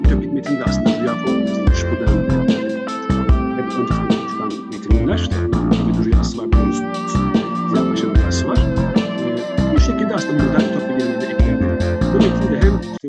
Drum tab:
HH |x-xxxxxxx-xxxxxx|x-xxxxxxx-xxxxxx|x-xxxxxxx-xxxxxx|x-xxxxxxx-xxxxxx|
TB |----------------|----------------|x-xxx-xxx-xxx-xx|x-xxx-xxx-xxx-xx|
SD |----o-------o---|----o-------o---|----o-------o---|----o-------o---|
BD |o-------o-o-----|o-------o-----o-|o-------o-o-----|o-------o-----o-|